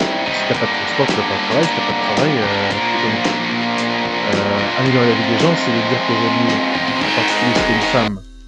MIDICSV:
0, 0, Header, 1, 4, 480
1, 0, Start_track
1, 0, Tempo, 538600
1, 488, Time_signature, 4, 2, 24, 8
1, 7199, End_track
2, 0, Start_track
2, 0, Title_t, "Distorted electric guitar"
2, 0, Program_c, 0, 30
2, 0, Note_on_c, 0, 36, 83
2, 0, Note_on_c, 0, 43, 89
2, 0, Note_on_c, 0, 48, 83
2, 0, Note_on_c, 0, 55, 99
2, 0, Note_on_c, 0, 63, 91
2, 221, Note_off_c, 0, 63, 0
2, 224, Note_off_c, 0, 36, 0
2, 228, Note_off_c, 0, 48, 0
2, 229, Note_off_c, 0, 43, 0
2, 229, Note_off_c, 0, 55, 0
2, 231, Note_on_c, 0, 63, 76
2, 239, Note_on_c, 0, 55, 67
2, 244, Note_on_c, 0, 48, 69
2, 252, Note_on_c, 0, 43, 63
2, 253, Note_on_c, 0, 36, 63
2, 465, Note_off_c, 0, 63, 0
2, 469, Note_off_c, 0, 43, 0
2, 469, Note_off_c, 0, 55, 0
2, 472, Note_off_c, 0, 48, 0
2, 476, Note_off_c, 0, 36, 0
2, 479, Note_on_c, 0, 43, 80
2, 483, Note_on_c, 0, 50, 90
2, 488, Note_on_c, 0, 55, 85
2, 495, Note_on_c, 0, 58, 84
2, 496, Note_on_c, 0, 62, 89
2, 499, Note_on_c, 0, 67, 85
2, 2145, Note_off_c, 0, 67, 0
2, 2151, Note_off_c, 0, 43, 0
2, 2152, Note_off_c, 0, 62, 0
2, 2153, Note_off_c, 0, 50, 0
2, 2156, Note_off_c, 0, 55, 0
2, 2156, Note_on_c, 0, 67, 87
2, 2159, Note_off_c, 0, 58, 0
2, 2163, Note_on_c, 0, 62, 83
2, 2169, Note_on_c, 0, 55, 64
2, 2169, Note_on_c, 0, 58, 74
2, 2175, Note_on_c, 0, 50, 63
2, 2178, Note_on_c, 0, 43, 65
2, 2389, Note_off_c, 0, 67, 0
2, 2392, Note_off_c, 0, 62, 0
2, 2395, Note_off_c, 0, 55, 0
2, 2396, Note_off_c, 0, 58, 0
2, 2398, Note_off_c, 0, 50, 0
2, 2400, Note_off_c, 0, 43, 0
2, 2407, Note_on_c, 0, 53, 82
2, 2408, Note_on_c, 0, 46, 83
2, 2415, Note_on_c, 0, 58, 93
2, 2418, Note_on_c, 0, 62, 91
2, 2422, Note_on_c, 0, 65, 92
2, 2427, Note_on_c, 0, 70, 95
2, 4076, Note_off_c, 0, 46, 0
2, 4076, Note_off_c, 0, 53, 0
2, 4077, Note_off_c, 0, 70, 0
2, 4080, Note_off_c, 0, 58, 0
2, 4082, Note_off_c, 0, 62, 0
2, 4083, Note_off_c, 0, 65, 0
2, 4087, Note_on_c, 0, 70, 76
2, 4095, Note_on_c, 0, 65, 72
2, 4097, Note_on_c, 0, 58, 63
2, 4098, Note_on_c, 0, 62, 69
2, 4104, Note_on_c, 0, 46, 68
2, 4104, Note_on_c, 0, 53, 66
2, 4315, Note_off_c, 0, 70, 0
2, 4319, Note_off_c, 0, 65, 0
2, 4320, Note_off_c, 0, 58, 0
2, 4321, Note_off_c, 0, 53, 0
2, 4321, Note_off_c, 0, 62, 0
2, 4323, Note_off_c, 0, 46, 0
2, 4326, Note_on_c, 0, 41, 83
2, 4326, Note_on_c, 0, 48, 94
2, 4332, Note_on_c, 0, 53, 84
2, 4338, Note_on_c, 0, 56, 83
2, 4339, Note_on_c, 0, 60, 87
2, 4349, Note_on_c, 0, 65, 98
2, 5994, Note_off_c, 0, 41, 0
2, 5994, Note_off_c, 0, 48, 0
2, 5995, Note_off_c, 0, 65, 0
2, 5997, Note_off_c, 0, 53, 0
2, 6000, Note_off_c, 0, 56, 0
2, 6001, Note_off_c, 0, 60, 0
2, 6006, Note_on_c, 0, 65, 70
2, 6013, Note_on_c, 0, 60, 72
2, 6015, Note_on_c, 0, 56, 73
2, 6018, Note_on_c, 0, 53, 66
2, 6021, Note_on_c, 0, 48, 61
2, 6030, Note_on_c, 0, 41, 57
2, 6234, Note_off_c, 0, 65, 0
2, 6238, Note_off_c, 0, 56, 0
2, 6238, Note_off_c, 0, 60, 0
2, 6240, Note_off_c, 0, 53, 0
2, 6241, Note_off_c, 0, 48, 0
2, 6246, Note_off_c, 0, 41, 0
2, 6260, Note_on_c, 0, 51, 111
2, 6263, Note_on_c, 0, 44, 95
2, 6265, Note_on_c, 0, 56, 114
2, 6489, Note_off_c, 0, 44, 0
2, 6495, Note_off_c, 0, 51, 0
2, 6498, Note_off_c, 0, 56, 0
2, 6500, Note_on_c, 0, 44, 76
2, 6505, Note_on_c, 0, 51, 85
2, 6509, Note_on_c, 0, 56, 89
2, 6729, Note_off_c, 0, 44, 0
2, 6734, Note_off_c, 0, 51, 0
2, 6740, Note_off_c, 0, 56, 0
2, 6740, Note_on_c, 0, 44, 85
2, 6745, Note_on_c, 0, 51, 80
2, 6750, Note_on_c, 0, 56, 88
2, 6967, Note_off_c, 0, 44, 0
2, 6973, Note_off_c, 0, 51, 0
2, 6975, Note_off_c, 0, 56, 0
2, 6977, Note_on_c, 0, 44, 86
2, 6984, Note_on_c, 0, 51, 88
2, 6985, Note_on_c, 0, 56, 103
2, 7199, Note_off_c, 0, 44, 0
2, 7199, Note_off_c, 0, 51, 0
2, 7199, Note_off_c, 0, 56, 0
2, 7199, End_track
3, 0, Start_track
3, 0, Title_t, "Fingered electric bass"
3, 0, Program_c, 1, 33
3, 9, Note_on_c, 1, 31, 82
3, 208, Note_off_c, 1, 31, 0
3, 247, Note_on_c, 1, 24, 75
3, 447, Note_off_c, 1, 24, 0
3, 487, Note_on_c, 1, 31, 84
3, 687, Note_off_c, 1, 31, 0
3, 723, Note_on_c, 1, 31, 64
3, 925, Note_off_c, 1, 31, 0
3, 967, Note_on_c, 1, 31, 74
3, 1167, Note_off_c, 1, 31, 0
3, 1209, Note_on_c, 1, 31, 83
3, 1409, Note_off_c, 1, 31, 0
3, 1455, Note_on_c, 1, 31, 79
3, 1652, Note_off_c, 1, 31, 0
3, 1692, Note_on_c, 1, 29, 81
3, 1891, Note_off_c, 1, 29, 0
3, 1933, Note_on_c, 1, 31, 83
3, 2131, Note_off_c, 1, 31, 0
3, 2171, Note_on_c, 1, 31, 82
3, 2370, Note_off_c, 1, 31, 0
3, 2411, Note_on_c, 1, 34, 87
3, 2611, Note_off_c, 1, 34, 0
3, 2654, Note_on_c, 1, 34, 63
3, 2852, Note_off_c, 1, 34, 0
3, 2893, Note_on_c, 1, 34, 76
3, 3092, Note_off_c, 1, 34, 0
3, 3135, Note_on_c, 1, 46, 80
3, 3333, Note_off_c, 1, 46, 0
3, 3371, Note_on_c, 1, 46, 78
3, 3571, Note_off_c, 1, 46, 0
3, 3612, Note_on_c, 1, 29, 74
3, 3811, Note_off_c, 1, 29, 0
3, 3851, Note_on_c, 1, 41, 79
3, 4051, Note_off_c, 1, 41, 0
3, 4094, Note_on_c, 1, 28, 75
3, 4293, Note_off_c, 1, 28, 0
3, 4333, Note_on_c, 1, 29, 86
3, 4532, Note_off_c, 1, 29, 0
3, 4575, Note_on_c, 1, 29, 68
3, 4774, Note_off_c, 1, 29, 0
3, 4821, Note_on_c, 1, 29, 79
3, 5017, Note_off_c, 1, 29, 0
3, 5059, Note_on_c, 1, 31, 73
3, 5255, Note_off_c, 1, 31, 0
3, 6254, Note_on_c, 1, 32, 97
3, 6451, Note_off_c, 1, 32, 0
3, 6491, Note_on_c, 1, 32, 70
3, 6689, Note_off_c, 1, 32, 0
3, 6735, Note_on_c, 1, 32, 86
3, 7130, Note_off_c, 1, 32, 0
3, 7199, End_track
4, 0, Start_track
4, 0, Title_t, "Drums"
4, 0, Note_on_c, 9, 42, 56
4, 5, Note_on_c, 9, 38, 102
4, 87, Note_off_c, 9, 42, 0
4, 94, Note_off_c, 9, 38, 0
4, 245, Note_on_c, 9, 36, 80
4, 334, Note_off_c, 9, 36, 0
4, 485, Note_on_c, 9, 42, 55
4, 487, Note_on_c, 9, 36, 105
4, 574, Note_off_c, 9, 42, 0
4, 576, Note_off_c, 9, 36, 0
4, 964, Note_on_c, 9, 42, 53
4, 971, Note_on_c, 9, 38, 99
4, 1053, Note_off_c, 9, 42, 0
4, 1060, Note_off_c, 9, 38, 0
4, 1337, Note_on_c, 9, 38, 33
4, 1426, Note_off_c, 9, 38, 0
4, 1452, Note_on_c, 9, 42, 56
4, 1541, Note_off_c, 9, 42, 0
4, 1691, Note_on_c, 9, 36, 81
4, 1780, Note_off_c, 9, 36, 0
4, 1933, Note_on_c, 9, 42, 64
4, 1940, Note_on_c, 9, 38, 109
4, 2022, Note_off_c, 9, 42, 0
4, 2029, Note_off_c, 9, 38, 0
4, 2172, Note_on_c, 9, 36, 83
4, 2261, Note_off_c, 9, 36, 0
4, 2411, Note_on_c, 9, 42, 57
4, 2412, Note_on_c, 9, 36, 87
4, 2500, Note_off_c, 9, 42, 0
4, 2501, Note_off_c, 9, 36, 0
4, 2892, Note_on_c, 9, 42, 55
4, 2899, Note_on_c, 9, 38, 96
4, 2981, Note_off_c, 9, 42, 0
4, 2988, Note_off_c, 9, 38, 0
4, 3370, Note_on_c, 9, 42, 49
4, 3459, Note_off_c, 9, 42, 0
4, 3612, Note_on_c, 9, 36, 82
4, 3702, Note_off_c, 9, 36, 0
4, 3855, Note_on_c, 9, 42, 56
4, 3862, Note_on_c, 9, 38, 105
4, 3944, Note_off_c, 9, 42, 0
4, 3951, Note_off_c, 9, 38, 0
4, 4093, Note_on_c, 9, 36, 82
4, 4182, Note_off_c, 9, 36, 0
4, 4330, Note_on_c, 9, 42, 54
4, 4332, Note_on_c, 9, 36, 100
4, 4419, Note_off_c, 9, 42, 0
4, 4422, Note_off_c, 9, 36, 0
4, 4808, Note_on_c, 9, 42, 55
4, 4816, Note_on_c, 9, 38, 93
4, 4898, Note_off_c, 9, 42, 0
4, 4905, Note_off_c, 9, 38, 0
4, 5777, Note_on_c, 9, 38, 54
4, 5867, Note_off_c, 9, 38, 0
4, 6016, Note_on_c, 9, 45, 81
4, 6105, Note_off_c, 9, 45, 0
4, 6132, Note_on_c, 9, 43, 77
4, 6222, Note_off_c, 9, 43, 0
4, 6249, Note_on_c, 9, 49, 105
4, 6251, Note_on_c, 9, 36, 109
4, 6338, Note_off_c, 9, 49, 0
4, 6340, Note_off_c, 9, 36, 0
4, 6488, Note_on_c, 9, 46, 64
4, 6577, Note_off_c, 9, 46, 0
4, 6730, Note_on_c, 9, 46, 76
4, 6737, Note_on_c, 9, 38, 104
4, 6819, Note_off_c, 9, 46, 0
4, 6826, Note_off_c, 9, 38, 0
4, 6963, Note_on_c, 9, 46, 55
4, 7053, Note_off_c, 9, 46, 0
4, 7199, End_track
0, 0, End_of_file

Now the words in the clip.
Si t'as pas de transport, tu vas pas au travail. Si t'as pas de travail, tu fais comment? Améliorer la vie des gens, c'est de dire qu'aujourd'hui, en particulier si t'es une femme,